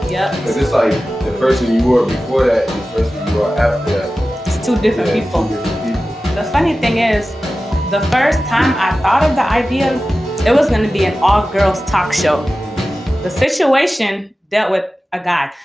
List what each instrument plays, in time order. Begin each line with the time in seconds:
0.02 upright bass D2, steel-string acoustic guitar D3, clean electric guitar B4, kick, ride
0.17 upright bass A2, clean electric guitar E5, ride
0.32 upright bass F#2, steel-string acoustic guitar D3 A3 B3 F#4, clean electric guitar D5, snare, ride
0.46 upright bass F#2, steel-string acoustic guitar B3 F#4, clean electric guitar A4, ride
0.61 upright bass A2, steel-string acoustic guitar A2, clean electric guitar B4, kick, ride
0.76 clean electric guitar E5, muted upright bass stroke, ride
0.91 upright bass B2, steel-string acoustic guitar D3 A3 B3 F#4, clean electric guitar D5, snare, ride
1.05 steel-string acoustic guitar B3 F#4, clean electric guitar A4, muted upright bass stroke, ride
1.21 upright bass G1, steel-string acoustic guitar G3, clean electric guitar B4, kick, ride
1.35 clean electric guitar G4, muted upright bass stroke, ride
1.50 upright bass B1, steel-string acoustic guitar G3 B3 E4, snare, ride
1.64 steel-string acoustic guitar B3 E4, muted upright bass stroke, ride
1.79 upright bass E1, steel-string acoustic guitar D3, kick, ride
1.94 muted upright bass stroke, ride
2.08 upright bass G1, steel-string acoustic guitar G3 B3, snare, ride
2.13 steel-string acoustic guitar E4
2.24 steel-string acoustic guitar B3 E4, ride
2.38 upright bass G1, steel-string acoustic guitar G3, kick, ride
2.53 upright bass D2, ride
2.68 upright bass B1, steel-string acoustic guitar G3 B3 E4, snare, ride
2.83 upright bass B1, steel-string acoustic guitar B3 E4, ride
2.98 upright bass D2, steel-string acoustic guitar D3, kick, ride
3.13 clean electric guitar E5, muted upright bass stroke, ride
3.27 upright bass E2, steel-string acoustic guitar G3 B3 E4, clean electric guitar D5, snare, ride
3.42 steel-string acoustic guitar B3 E4, clean electric guitar A4, muted upright bass stroke, ride
3.56 upright bass D2, steel-string acoustic guitar D3, clean electric guitar B4, kick, ride
3.71 clean electric guitar E5, muted upright bass stroke, ride
3.85 upright bass F#2, steel-string acoustic guitar D3 A3 B3 F#4, clean electric guitar D5, snare, ride
4.01 steel-string acoustic guitar B3 F#4, clean electric guitar A4, muted upright bass stroke, ride
4.16 upright bass C2, steel-string acoustic guitar A2, clean electric guitar B4, kick, ride
4.31 clean electric guitar E5, ride
4.46 upright bass D2, steel-string acoustic guitar D3 A3 B3 F#4, clean electric guitar D5, snare, ride
4.61 steel-string acoustic guitar B3 F#4, clean electric guitar A4, ride
4.76 upright bass D2, steel-string acoustic guitar D3, clean electric guitar B4, kick, ride
4.91 upright bass A2, clean electric guitar F#4, ride
5.04 upright bass F#2, steel-string acoustic guitar D3 A3 B3 F#4, snare, ride
5.20 upright bass F#2, steel-string acoustic guitar B3 F#4, ride
5.35 steel-string acoustic guitar A2, upright bass A2, clean electric guitar F#5, kick, ride
5.49 clean electric guitar E5, muted upright bass stroke, ride
5.64 upright bass G1, steel-string acoustic guitar D3 A3 B3 F#4, snare, ride
5.80 steel-string acoustic guitar B3 F#4, ride
5.94 upright bass A1, steel-string acoustic guitar A2, clean electric guitar F#5, kick, ride
6.09 muted upright bass stroke, ride
6.24 upright bass C#2, steel-string acoustic guitar E3 A3 C#4 F#4, snare, ride
6.39 steel-string acoustic guitar C#4 F#4, clean electric guitar E5, ride
6.53 upright bass G1, steel-string acoustic guitar E2, clean electric guitar C#5, kick, ride
6.69 ride
6.83 upright bass A1, steel-string acoustic guitar E3 A3 C#4 F#4, snare, ride
6.98 steel-string acoustic guitar C#4 F#4, muted upright bass stroke, ride
7.13 upright bass G1, steel-string acoustic guitar G3, kick, ride
7.28 upright bass D2, ride
7.43 upright bass B1, steel-string acoustic guitar G3 B3 E4, snare, ride
7.57 upright bass B1, ride
7.71 upright bass D2, steel-string acoustic guitar D3, clean electric guitar B5, kick, ride
7.87 muted upright bass stroke, ride
8.02 upright bass E2, steel-string acoustic guitar G3 B3 E4, snare, ride
8.16 steel-string acoustic guitar B3 E4, muted upright bass stroke, ride
8.32 upright bass D2, steel-string acoustic guitar D3, clean electric guitar B5, kick, ride
8.46 clean electric guitar F#5, ride
8.60 upright bass F#2, steel-string acoustic guitar D3 A3 B3 F#4, clean electric guitar B5, snare, ride
8.76 steel-string acoustic guitar B3 F#4, clean electric guitar A5, muted upright bass stroke, ride
8.90 upright bass C2, steel-string acoustic guitar F#2, clean electric guitar F#5, kick, ride
9.05 clean electric guitar D5, muted upright bass stroke, ride
9.20 upright bass D2, steel-string acoustic guitar G2, clean electric guitar F#5, snare, ride
9.35 clean electric guitar E5, muted upright bass stroke, ride
9.50 upright bass A1, steel-string acoustic guitar A2, clean electric guitar B4, kick, ride
9.65 upright bass E2, clean electric guitar F#4, ride
9.80 upright bass C#2, steel-string acoustic guitar E3 A3 C#4 F#4, clean electric guitar B4, snare, ride
9.95 upright bass C#2, steel-string acoustic guitar C#4 F#4, clean electric guitar A4, ride
10.09 upright bass E2, steel-string acoustic guitar B2, clean electric guitar F#4, kick, ride
10.24 clean electric guitar A4, muted upright bass stroke, ride
10.39 upright bass C#2, steel-string acoustic guitar C#3, snare, ride
10.53 muted upright bass stroke, ride
10.69 upright bass D2, steel-string acoustic guitar D3, clean electric guitar A3, kick, ride
10.83 clean electric guitar B3, muted upright bass stroke, ride
10.98 upright bass F#2, steel-string acoustic guitar D3 A3 B3 F#4, clean electric guitar D4, snare, ride
11.14 steel-string acoustic guitar B3 F#4, clean electric guitar E4, muted upright bass stroke, ride
11.28 upright bass C2, steel-string acoustic guitar A2, kick, ride
11.44 clean electric guitar F#4, ride
11.58 upright bass D2, steel-string acoustic guitar D3 A3 B3 F#4, clean electric guitar E4, snare, ride
11.73 steel-string acoustic guitar B3 F#4, clean electric guitar E4, muted upright bass stroke, ride
11.88 upright bass D2, steel-string acoustic guitar D3, clean electric guitar D4, kick, ride
12.02 upright bass A2, clean electric guitar A3, ride
12.17 upright bass F#2, steel-string acoustic guitar D3 A3 B3 F#4, snare, ride
12.32 upright bass F#2, ride
12.47 upright bass A2, steel-string acoustic guitar A2, kick, ride
12.62 muted upright bass stroke, ride
12.76 upright bass B2, steel-string acoustic guitar D3 A3 B3 F#4, snare, ride
12.91 steel-string acoustic guitar B3 F#4, muted upright bass stroke, ride
13.07 upright bass D2, steel-string acoustic guitar D3, clean electric guitar A3, kick, ride
13.22 clean electric guitar B3, muted upright bass stroke, ride
13.36 upright bass F#2, steel-string acoustic guitar D3 A3 B3 F#4, clean electric guitar D4, snare, ride